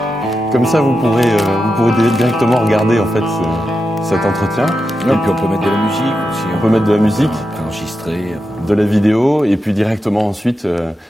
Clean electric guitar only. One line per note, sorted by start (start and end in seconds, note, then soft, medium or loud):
0.00 0.22 D3 soft
0.00 0.26 G3 soft
0.00 0.22 B3 soft
0.23 2.76 A2 soft
0.64 1.04 E3 soft
1.04 2.32 E3 soft
1.48 3.68 G3 soft
1.89 4.15 C4 soft
2.33 3.20 E3 soft
2.76 5.12 A2 soft
3.22 3.67 E3 soft
3.68 5.10 E3 soft
4.14 5.63 G3 soft
4.63 5.63 C4 soft
5.12 5.62 E3 soft
5.62 9.19 A2 soft
5.62 9.21 E3 soft
5.62 9.22 G3 soft
5.62 9.23 C4 soft
5.66 9.24 E4 soft